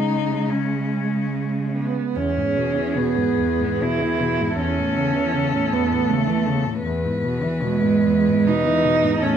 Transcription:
cello
Already playing: C#3 G#3 D#4
0.49 C#4
1.76 B3
2.16 E2 C#4 G#4
2.36 G#2
2.56 B2
2.76 E3
2.96 B2 B3
3.17 G#2
3.38 E2
3.60 G#2
3.81 B2 E4
4.02 E3
4.21 B2
4.41 G#2
4.58 E2 C#4 A4
4.78 A2
4.96 C#3
5.15 E3
5.34 C#3
5.54 A2
5.72 E2 B3
5.91 A2
6.09 C#3 A3
6.28 E3
6.47 C#3
6.66 A2
6.84 E2 B4
7.05 G#2
7.24 B2
7.43 E3
7.62 B2 G#3
7.83 G#2
8.05 E2
8.27 G#2
8.47 B2 D#4
8.66 E3
8.85 B2
9.04 G#2
9.22 A2 C#4 A4

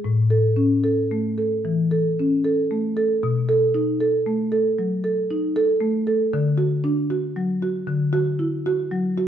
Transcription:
marimba
0.04 A2
0.30 A4
0.56 C#4
0.84 A4
1.11 A3
1.38 A4
1.65 E3
1.91 A4
2.20 C#4
2.44 A4
2.71 A3
2.97 A4
3.23 B2
3.49 A4
3.74 D#4
4.00 A4
4.26 A3
4.52 A4
4.79 F#3
5.04 A4
5.31 D#4
5.56 A4
5.81 A3
6.07 A4
6.33 D3
6.58 F#4
6.84 D4
7.10 F#4
7.36 F#3
7.62 F#4
7.87 D3
8.13 F#4
8.39 E4
8.66 F#4
8.91 F#3
9.18 F#4

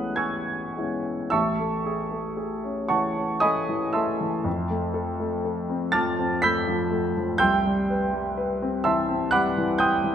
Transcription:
grand piano
Already playing: G#3 B3 C#4 E4 A4 F#5 B5 D#6 F#6
0.16 G#5 C#6 E6 G#6
0.76 G#3 B3 C#4 E4
1.30 A1 E5 A5 C#6 E6
1.60 A3
1.86 G#4
2.12 A3
2.37 G#4
2.64 C#4
2.88 E3 C#5 F#5 A5 C#6
3.17 C#4
3.40 A3 D#5 G#5 B5 D#6
3.69 E3
3.93 A3 E5 A5 C6 E6
4.21 E3
4.44 F2
4.70 A3
4.94 A4
5.20 A3
5.45 A4
5.70 C4
5.92 F3 A5 D6 F6 A6
6.19 C4
6.42 A3 B5 E6 G6 B6
6.67 F3
6.92 A3
7.17 F3
7.38 C2 G5 C6 E6 G6
7.65 G3
7.90 B4
8.13 G3
8.37 B4
8.62 C4
8.84 E3 E5 A5 C6 E6
9.09 C4
9.31 G3 F#5 B5 D6 F#6
9.58 E3
9.78 G3 G5 C6 D#6 G6
10.04 E3

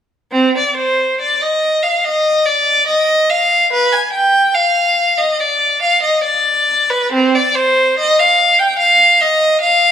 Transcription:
violin
0.32 C4
0.58 D5
0.77 C5
1.21 D5
1.41 D#5
1.83 F5
2.05 D#5
2.46 D5
2.87 D#5
3.30 F5
3.73 B4
3.92 G#5
4.13 G5
4.55 F5
5.18 D#5
5.40 D5
5.82 F5
6.03 D#5
6.24 D5
6.90 B4
7.12 C4
7.35 D5
7.56 C5
7.99 D#5
8.19 F5
8.59 G5
8.79 F5
9.21 D#5
9.61 F5

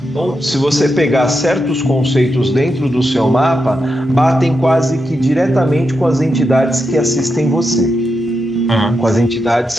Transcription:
steel tongue drum
Already playing: D3 A3
0.15 A4
0.71 D3 D4
1.00 A4
1.27 D3
1.57 D4
1.83 C3 C4
2.41 G4
2.97 C4
3.24 C3 G4
3.81 C4
4.09 C3 C4
4.64 G4
5.20 C4
5.48 C3 G4
6.04 C4
6.32 A#3
6.88 F4
7.44 A#3
7.72 A#3 F4
8.28 A#3
8.56 A#3
9.12 F4

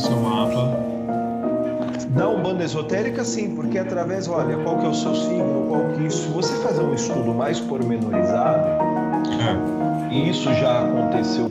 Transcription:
grand piano
0.04 A#1 A#2 A#3 A#4 D5
0.38 A#2 D#5
0.72 A#2 D5
1.08 A#2 F5
1.43 B2 D#4 F#4 D#5
1.79 B2
2.16 A#1 A#2 D#4 F#4 B4
2.54 A#2
2.91 A#2 A#4
3.27 A#2
3.63 A#2 D4 F4
4.00 A#2
4.36 D#2 A#4
4.70 F#3 A#3 D#4 F5
5.05 F#3 A#3 D#4 D#5
5.39 F#3 A#3 D#4 C#5
5.74 D#2 B4
6.09 F3 G#3 F4
6.43 D2 A#4
6.60 B4
6.76 F3 A#3 F4 A#4
7.10 F3 A#3 F4 D5
7.45 F3 A#3 F4
7.80 F3 A#3 F4
8.13 F3 A#3 F4 D#5
8.29 F5
8.46 D#2 D#5
8.79 F#3 A#3 D#4 A#5
8.96 F#5
9.12 F#3 A#3 D#4 G#5
9.47 F#3 A#3 D#4 F#5
9.80 D#2 F5
10.14 G#3 B3 D#4
10.47 D#2 D#5
10.80 F#3 A#3 D#4 D#5
10.96 F5
11.13 F#3 A#3 D#4 F#5

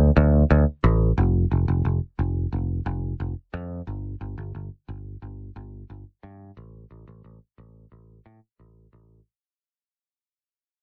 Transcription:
picked electric bass
0.16 D2
0.50 D2
0.84 A1
1.18 F1
1.51 F1
1.68 F1
1.85 F1
2.19 F1
2.52 F1
2.86 F1
3.20 F1
3.54 F2
3.87 G1
4.21 G1
4.38 G1
4.55 G1
4.88 G1
5.22 G1
5.56 G1
5.90 G1
6.23 G2
6.57 A1
6.91 A1
7.08 A1
7.24 A1
7.58 A1
7.92 A1
8.26 A2
8.59 A1
8.93 A1

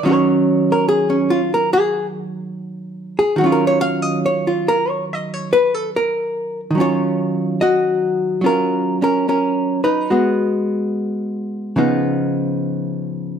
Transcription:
hollow-body jazz guitar
0.03 D#3 F#3 C#4 F4
0.12 C#5
0.72 A#4
0.89 G#4
1.10 C#4
1.30 F4
1.54 A#4
1.73 G#4
3.19 G#4
3.36 D#3 F#4
3.41 F#3 C#4
3.46 F4
3.52 A#4
3.67 C#5
3.81 F5
4.02 D#5
4.26 C#5
4.47 F4
4.68 A#4
4.89 C#5
5.13 D#5
5.34 C#5
5.53 B4
5.74 A4
5.96 A#4
6.71 D#3
6.75 F#3 C#4
6.80 F4 C#5
7.61 F#4 D#5
8.41 F#3 C#4 F4
8.46 A#4
9.02 C#4 A#4
9.29 C#4 A#4
9.84 D#4 B4
10.10 G#3 B3 F#4
11.76 C#3 F3 B3 D#4

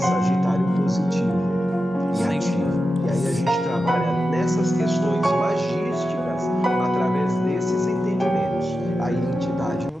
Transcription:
grand piano
0.02 F#2 C5 F#5 C6
0.25 C#3
0.47 F3
0.67 A#3
0.87 C#4
1.08 A#4
1.28 F4
1.50 A#4
1.72 F4
1.95 C#4
2.18 A#3
2.39 F3
2.61 C#3
2.83 F3
3.04 C#3
3.26 F3
3.47 C#3 A#4 F5 A#5
3.68 F3
3.87 E2 B4 F#5 B5
4.12 B2
4.36 F#3
4.59 B3
4.80 E4
5.02 G#4
5.23 F#4 C#5 G#5 C#6
5.47 G#4
5.69 F#4
5.92 E4
6.17 B3
6.42 F#3
6.64 B2 B4 F#5 B5
6.92 F#3
7.17 B2
7.43 F#3
7.69 B2
7.94 F#3
8.20 D#2 G4 C#5 G5
8.50 A#2
8.79 F3
9.08 C4
9.36 C#4
9.64 F4

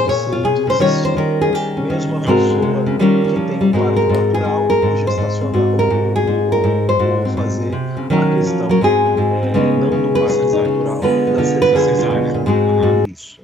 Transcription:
nylon-string guitar
0.08 A#2 C#5
0.32 F4
0.43 C3 G#4
0.67 C#3 C5
0.80 D#3 G3 C#4 F4 C#5
1.05 C5
1.17 D#3 A#4
1.41 G#4
1.53 D#3 G4
1.77 C#4
1.90 D#3
2.27 G#2 G#3 C4 F#4 A#4
2.50 C4
2.62 C3
2.86 C#3
2.99 D#3 G3 C#4 F4 A#4
3.24 C#4
3.36 F3
3.61 G3
3.73 G#2 G#3 C4 F#4 A#4
3.96 A#4
4.09 G#2
4.34 G#4
4.45 G#2
4.70 A#4
4.82 G#2
5.07 C5
5.18 G#2
5.41 C4
5.54 G#2 F#4
5.79 A#4
5.90 G#2
6.16 G#4
6.27 G#2
6.52 A#4
6.64 G#2
6.89 C5
6.99 G#2 F#4
7.25 C4
7.37 G#2
7.72 C3
7.97 C#3
8.10 D#3 F#3 C#4 F#4 A#4
8.46 F3
8.69 F#3 A#4
8.81 G#2 G#3 C4 F#4 G#4
9.06 C4
9.17 G#2 F#4
9.43 C4
9.54 C#3 G#3 B3 D#4 B4
9.92 C#3
10.15 B4
10.28 C#3 G#4
10.53 D#4
10.65 C#3
11.02 D3 G#3 B3 F4 B4
11.27 B3
11.38 D3 F4
11.62 B4
11.75 D3 G#4
11.99 F4
12.11 B2
12.34 A#2
12.46 G#2 G#3 C4 F#4 G#4
12.83 G#2 F#4

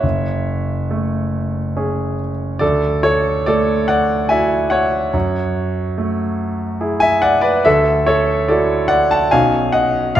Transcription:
grand piano
Already playing: C#5 E5
0.03 F#1
0.91 A3
1.77 C#4 G#4
2.59 D2 A4 D5
3.03 A4 C#5
3.46 A3 A4 D5
3.88 D5 F#5
4.29 E4 F#4 E5 G#5
4.70 C#5 F#5
5.13 F#2
5.98 A3
6.81 E4 G#4
7.00 E5 G#5
7.22 D5 F#5
7.41 B4 D5
7.65 D2 A4 E5
8.06 A4 C#5
8.48 E4 F#4 A4 D5
8.88 D5 F#5
9.11 F#5 A5
9.31 B1 C#4 D#4 F#4 F5 G#5
9.72 D#5 F#5
10.15 F5

